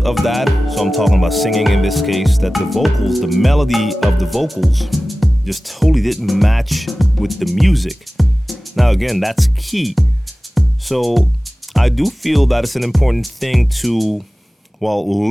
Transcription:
0.00 3.21 D4 medium
0.00 0.84 E4 medium
0.00 0.84 B4 medium
0.00 0.83 D5 medium
0.06 high bongo soft
0.17 3.21 F#5 medium
0.17 high conga medium
0.17 low conga medium
0.17 cabasa medium
0.17 low woodblock medium
0.29 3.21 A4 medium
0.34 3.21 E5 medium
0.34 cabasa soft
0.47 kick loud
0.47 cross-stick loud
0.47 cabasa soft
0.77 cabasa medium
0.93 cabasa soft
1.06 kick loud
1.06 cabasa soft
1.36 high conga soft
1.36 cabasa medium
1.53 high bongo medium
1.53 cabasa soft
1.66 kick loud
1.66 cross-stick loud
1.66 cabasa soft
1.96 low conga medium
1.96 cabasa medium
2.13 high bongo medium
2.13 cabasa soft
2.25 4.63 B3 medium
2.25 kick medium
2.25 high conga medium
2.25 cabasa soft
2.40 4.63 F#4 medium
2.40 high bongo soft
2.55 high conga medium
2.55 cabasa medium
2.55 low woodblock medium
2.72 cabasa soft
2.85 kick medium
2.85 cross-stick loud
2.85 cabasa soft
3.15 cabasa medium
3.32 4.63 C#5 medium
3.32 4.63 D5 medium
3.32 cabasa soft
3.44 kick loud
3.44 cabasa soft
3.74 high bongo soft
3.74 cabasa medium
3.74 low woodblock medium
3.90 cabasa soft
4.03 kick loud
4.03 cross-stick loud
4.03 cabasa soft
4.33 cabasa medium
4.50 cabasa soft
4.63 kick medium
4.63 cabasa soft
4.80 high bongo soft
4.93 high conga medium
4.93 low conga medium
4.93 cabasa medium
5.10 cabasa soft
5.23 kick medium
5.23 cabasa soft
5.52 cabasa medium
5.69 cabasa soft
5.82 kick medium
5.82 cabasa soft
6.12 high conga soft
6.12 cabasa medium
6.28 high bongo medium
6.28 cabasa soft
6.41 kick medium
6.41 cabasa soft
6.71 low conga medium
6.71 cabasa medium
6.88 high bongo medium
6.88 cabasa soft
7.00 kick medium
7.00 high conga soft
7.00 cabasa soft
7.17 high bongo soft
7.30 high conga medium
7.30 cabasa medium
7.47 cabasa soft
7.60 kick medium
7.60 cabasa soft
7.90 cabasa medium
8.07 cabasa soft
8.19 kick medium
8.19 cabasa soft
8.49 high bongo soft
8.49 cabasa medium
8.66 cabasa soft
8.79 kick medium
8.79 cabasa soft
9.09 cabasa medium
9.25 cabasa soft
9.38 kick medium
9.38 cabasa soft
9.68 cabasa medium
9.85 cabasa soft
9.98 kick medium
9.98 cabasa soft
10.27 cabasa medium
10.44 cabasa soft
10.57 kick medium
10.57 cabasa soft
10.86 cabasa medium
11.03 cabasa soft
11.17 kick medium
11.17 cabasa soft
11.46 cabasa medium
11.63 cabasa soft
11.76 kick medium
11.76 cabasa soft
12.05 cabasa medium
12.23 cabasa soft
12.35 kick medium
12.35 cabasa soft
12.65 cabasa medium
12.82 cabasa soft
12.95 kick medium
12.95 cabasa soft
13.24 cabasa medium
13.41 cabasa soft
13.54 kick medium
13.54 cabasa soft
13.84 cabasa medium
14.01 cabasa soft

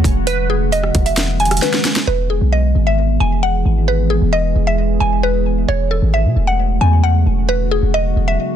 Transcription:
0.00 0.25 C#3 medium
0.00 0.25 F#3 medium
0.00 0.25 A3 medium
0.00 2.04 F#4 medium
0.00 0.23 C#5 medium
0.00 0.24 F#5 medium
0.04 0.91 E1 loud
0.04 kick medium
0.04 closed hi-hat medium
0.27 2.06 D#3 medium
0.27 2.06 G#3 medium
0.27 2.06 B3 medium
0.27 0.48 B4 loud
0.27 1.13 B4 loud
0.27 closed hi-hat medium
0.50 0.71 G#4 medium
0.72 1.04 D#5 loud
0.72 closed hi-hat medium
0.84 cross-stick medium
0.95 1.60 E1 loud
0.95 kick loud
0.95 closed hi-hat soft
0.95 open hi-hat medium
1.06 1.38 E5 medium
1.06 closed hi-hat medium
1.17 snare loud
1.17 closed hi-hat medium
1.40 1.61 G#5 medium
1.40 closed hi-hat soft
1.45 closed hi-hat medium
1.51 cross-stick medium
1.51 closed hi-hat medium
1.57 closed hi-hat medium
1.62 2.05 B4 medium
1.62 snare medium
1.62 closed hi-hat medium
1.74 snare medium
1.85 snare loud
1.96 snare loud
2.07 2.40 E1 loud
2.07 5.65 E3 medium
2.07 5.65 G#3 medium
2.07 5.65 B3 medium
2.07 5.65 G#4 medium
2.07 2.29 B4 loud
2.30 2.51 G#4 medium
2.41 2.74 B1 loud
2.52 2.84 D#5 medium
2.75 3.18 G#1 loud
2.87 3.18 E5 medium
3.20 3.64 E1 loud
3.20 3.41 G#5 medium
3.43 3.85 F#5 medium
3.65 4.20 G#1 loud
3.88 4.09 B4 loud
4.10 4.31 G#4 medium
4.22 4.54 E1 loud
4.33 4.65 D#5 loud
4.56 4.99 E1 loud
4.67 4.99 E5 medium
5.00 5.66 E1 loud
5.00 5.22 G#5 medium
5.23 5.66 B4 medium
5.68 6.01 E1 loud
5.68 7.47 C#3 medium
5.68 7.47 F#3 medium
5.68 7.47 A3 medium
5.68 8.56 F#4 medium
5.68 5.90 C#5 loud
5.91 6.12 A4 medium
6.02 6.26 G#1 loud
6.14 6.45 E5 medium
6.25 6.36 B2 loud
6.36 6.79 E1 loud
6.47 6.79 F#5 medium
6.81 7.24 E2 loud
6.81 7.02 G#5 medium
7.04 7.46 F#5 medium
7.26 7.80 E1 loud
7.49 8.56 D#3 medium
7.49 8.56 G#3 medium
7.49 8.56 B3 medium
7.49 7.70 B4 loud
7.71 7.93 G#4 medium
7.83 8.15 E1 loud
7.94 8.26 D#5 loud
8.16 8.38 E1 loud
8.28 8.56 E5 medium

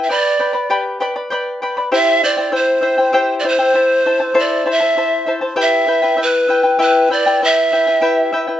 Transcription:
0.04 0.12 E5 medium
0.09 0.38 B4 medium
0.09 0.39 D5 medium
0.09 0.79 D5 loud
0.09 0.38 G5 medium
0.09 0.39 B5 medium
0.39 0.53 B4 medium
0.39 0.53 D5 medium
0.39 0.55 G5 medium
0.39 0.52 B5 medium
0.53 0.69 B4 soft
0.53 0.69 D5 medium
0.53 0.70 B5 medium
0.70 1.01 G4 medium
0.70 0.99 B4 medium
0.70 1.01 D5 medium
0.70 0.99 G5 medium
0.70 1.01 B5 medium
1.00 1.16 B4 medium
1.00 1.15 D5 medium
1.00 1.16 G5 medium
1.00 1.15 B5 medium
1.16 1.30 B4 soft
1.16 1.31 D5 soft
1.16 1.31 B5 medium
1.30 1.61 B4 medium
1.30 1.62 D5 medium
1.30 1.61 G5 medium
1.30 1.62 B5 medium
1.62 1.77 B4 medium
1.62 1.77 D5 medium
1.62 1.77 G5 medium
1.62 1.76 B5 medium
1.77 1.92 B4 soft
1.77 1.92 D5 soft
1.77 1.91 B5 medium
1.92 2.22 E4 medium
1.92 2.23 G4 medium
1.92 2.23 C5 medium
1.92 2.21 E5 medium
1.92 2.26 E5 loud
1.92 2.22 G5 medium
2.22 2.37 E4 medium
2.22 2.36 C5 medium
2.22 2.54 D5 medium
2.22 2.38 E5 medium
2.22 2.36 G5 medium
2.37 2.51 E4 soft
2.37 2.51 C5 soft
2.37 2.52 G5 medium
2.52 2.81 E4 medium
2.52 2.81 C5 medium
2.52 3.35 C5 medium
2.52 2.80 E5 medium
2.52 2.81 G5 medium
2.81 2.97 E4 medium
2.81 2.98 C5 medium
2.81 2.98 E5 medium
2.81 2.97 G5 medium
2.98 3.12 E4 soft
2.98 3.13 C5 soft
2.98 3.13 G5 medium
3.13 3.43 E4 medium
3.13 3.44 G4 medium
3.13 3.44 C5 medium
3.13 3.42 E5 medium
3.13 3.44 G5 medium
3.40 3.50 D5 medium
3.40 3.59 E5 medium
3.44 3.59 E4 medium
3.44 3.58 C5 medium
3.44 4.41 C5 loud
3.44 3.58 G5 medium
3.59 3.74 E4 medium
3.59 3.74 C5 medium
3.59 3.75 G5 medium
3.74 4.05 E4 medium
3.74 4.05 C5 medium
3.74 4.04 E5 medium
3.74 4.05 A5 medium
4.06 4.20 E4 medium
4.06 4.20 C5 medium
4.06 4.21 E5 medium
4.06 4.19 A5 medium
4.20 4.34 E4 soft
4.20 4.34 C5 soft
4.20 4.34 A5 medium
4.34 4.65 E4 medium
4.34 4.65 A4 medium
4.34 4.65 C5 medium
4.34 4.64 E5 medium
4.34 4.66 A5 medium
4.39 4.68 D5 medium
4.65 4.81 E4 medium
4.65 4.80 C5 medium
4.65 4.81 E5 medium
4.65 4.79 A5 medium
4.71 5.34 E5 loud
4.80 4.96 E4 soft
4.80 4.97 C5 soft
4.80 4.96 A5 medium
4.97 5.26 E4 medium
4.97 5.26 C5 medium
4.97 5.25 E5 medium
4.97 5.27 A5 medium
5.26 5.41 E4 medium
5.26 5.41 C5 medium
5.26 5.42 E5 medium
5.26 5.40 A5 medium
5.41 5.55 E4 soft
5.41 5.56 C5 medium
5.41 5.56 A5 medium
5.56 5.86 E4 medium
5.56 5.88 G4 medium
5.56 5.87 B4 medium
5.56 5.85 E5 medium
5.56 5.87 G5 medium
5.62 6.24 E5 loud
5.87 6.03 E4 medium
5.87 6.02 B4 medium
5.87 6.03 E5 medium
5.87 6.01 G5 medium
6.02 6.16 E4 soft
6.02 6.16 B4 medium
6.02 6.17 G5 medium
6.17 6.47 E4 medium
6.17 6.48 B4 medium
6.17 6.47 E5 medium
6.17 6.49 G5 medium
6.23 6.81 B4 medium
6.48 6.63 E4 medium
6.48 6.62 B4 medium
6.48 6.64 E5 medium
6.48 6.62 G5 medium
6.63 6.78 E4 soft
6.63 6.78 B4 soft
6.63 6.79 G5 medium
6.79 7.09 E4 medium
6.79 7.10 G4 medium
6.79 7.09 B4 medium
6.79 7.09 E5 medium
6.79 7.10 G5 medium
7.10 7.26 E4 medium
7.10 7.25 B4 medium
7.10 7.46 D5 medium
7.10 7.25 E5 soft
7.10 7.25 G5 medium
7.26 7.41 E4 soft
7.26 7.41 B4 soft
7.26 7.41 G5 medium
7.42 7.72 E4 medium
7.42 7.72 B4 medium
7.42 7.71 E5 medium
7.42 8.60 E5 medium
7.42 7.72 G5 medium
7.72 7.87 E4 medium
7.72 7.87 B4 medium
7.72 7.87 E5 medium
7.72 7.86 G5 medium
7.87 8.00 E4 soft
7.87 8.01 B4 soft
7.87 8.01 G5 medium
8.01 8.32 E4 medium
8.01 8.32 G4 medium
8.01 8.32 B4 medium
8.01 8.31 E5 medium
8.01 8.32 G5 medium
8.32 8.47 E4 medium
8.32 8.47 B4 medium
8.32 8.48 E5 medium
8.32 8.46 G5 medium
8.47 8.60 E4 medium
8.47 8.60 B4 soft
8.47 8.60 G5 medium

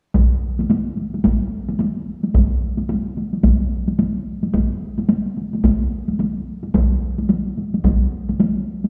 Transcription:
0.14 taiko medium
0.14 taiko high medium
0.59 taiko high soft
0.70 taiko high medium
0.97 taiko high soft
1.14 taiko high soft
1.25 taiko medium
1.25 taiko high medium
1.69 taiko high soft
1.79 taiko high medium
2.23 taiko high soft
2.34 taiko medium
2.34 taiko high medium
2.78 taiko high soft
2.89 taiko high medium
3.17 taiko high soft
3.33 taiko high soft
3.44 taiko medium
3.44 taiko high medium
3.88 taiko high soft
3.99 taiko high medium
4.43 taiko high soft
4.54 taiko medium
4.54 taiko high medium
4.98 taiko high soft
5.09 taiko high medium
5.37 taiko high soft
5.53 taiko high soft
5.64 taiko medium
5.64 taiko high medium
6.08 taiko high soft
6.19 taiko high medium
6.63 taiko high soft
6.74 taiko medium
6.74 taiko high soft
7.18 taiko high soft
7.29 taiko high medium
7.57 taiko high soft
7.74 taiko high soft
7.84 taiko medium
7.84 taiko high medium
8.29 taiko high soft
8.40 taiko high medium
8.84 taiko high soft

